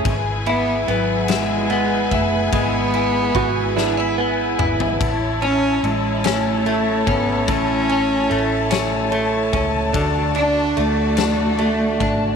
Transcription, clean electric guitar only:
\new Staff \with { instrumentName = "Clean electric guitar" } { \time 6/8 \key a \major \tempo 4. = 49 r8 e'8 b8 e'8 b8 e'8 | gis8 e'8 b8 d'16 e'16 b8 e'8 | r8 cis'4 cis'8 a8 cis'8 | a,8 cis'8 a8 cis'8 a8 cis'8 |
d8 d'8 a8 d'8 a8 d'8 | }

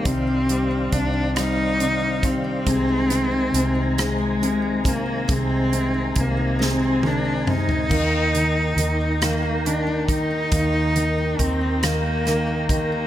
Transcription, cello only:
\new Staff \with { instrumentName = "Cello" } { \time 6/8 \key ees \major \tempo 4. = 46 c'4 d'8 ees'4 c'8~ | c'4. aes4 bes8 | c'4 bes8 c'8 d'8 ees'8~ | ees'4. bes8 d'8 ees'8~ |
ees'4 c'8 bes4 bes8 | }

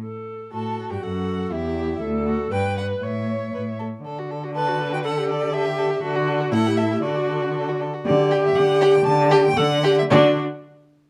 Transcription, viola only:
\new Staff \with { instrumentName = "Viola" } { \time 2/4 \key d \major \tempo 4 = 120 a'4 fis'4 | a'4 g'4 | a'4 b'4 | cis''4. r8 |
r4 b'4 | a'4 g'4 | fis'4 e'4 | fis'4. r8 |
g'2~ | g'4 a'8 r8 | d'8 r4. | }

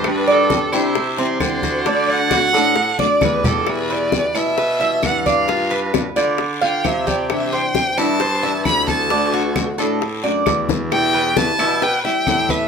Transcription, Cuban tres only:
\new Staff \with { instrumentName = "Cuban tres" } { \time 4/4 \key e \minor \tempo 4 = 132 g'8 d''4 e'4 c'4 fis'8 | d'4 fis'8 a'4 d''4 g'8 | r8 b'4 e'8 b'8 e''4 d''8 | f'8 b'4 d''4 f''4 g'8~ |
g'8 c''4 e'8 c''8 e''4 a'8 | d'8 fis'4 a'4 d''4 r8 | r8 b'4 e'8 b'8 e''4 b'8 | }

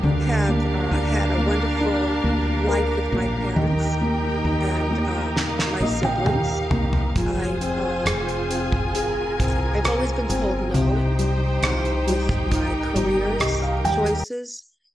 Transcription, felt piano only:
<<
  \new Staff \with { instrumentName = "Felt piano" } { \time 4/4 \key c \minor \tempo 4 = 68 r1 | r2 r8 ees''16 g''16 g''4 | r1 | r2. ees''16 f''16 g''8 | }
  \new Staff \with { instrumentName = "Felt piano" } { \time 4/4 \key c \minor d8 bes8 d'8 bes8 d'8 bes8 bes'8 bes8 | ees8 bes8 ees'8 bes8 ees'8 bes8 g'8 bes8 | f8 c'8 aes'8 c'8 aes'8 c'8 c''8 c'8 | c8 g8 ees'8 g8 ees'8 g8 g'8 g8 | }
>>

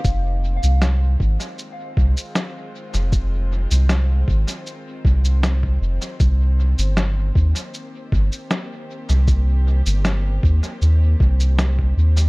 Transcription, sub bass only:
\new Staff \with { instrumentName = "Sub bass" } { \clef bass \time 4/4 \key f \minor \tempo 4 = 78 f,,8. c,8. aes,,16 r8. c,16 r4 f,,16~ | f,,8. c,8. aes,,16 r8. c,4 f,,16 r16 | c,8. g,,8. ees,16 r8. g,,16 r4 c,16~ | c,8. g,,8. ees,16 r16 ees,8 c,4 ees,8 | }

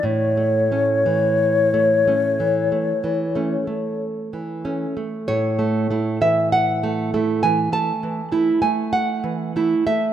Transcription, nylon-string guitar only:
\new Staff \with { instrumentName = "Nylon-string guitar" } { \time 4/4 \key a \major \tempo 4 = 48 << { r1 | cis''8. e''16 fis''8. gis''16 a''8. gis''16 fis''8. e''16 | } \\ { a,16 a16 <a cis'>16 e8 a16 <a cis'>16 e16 a16 e16 <a cis'>16 a8 e16 <a cis'>16 a16 | a,16 a16 <a e'>16 e8 a16 <a e'>16 e16 a16 e16 <a e'>16 a8 e16 <a e'>16 a16 | } >> }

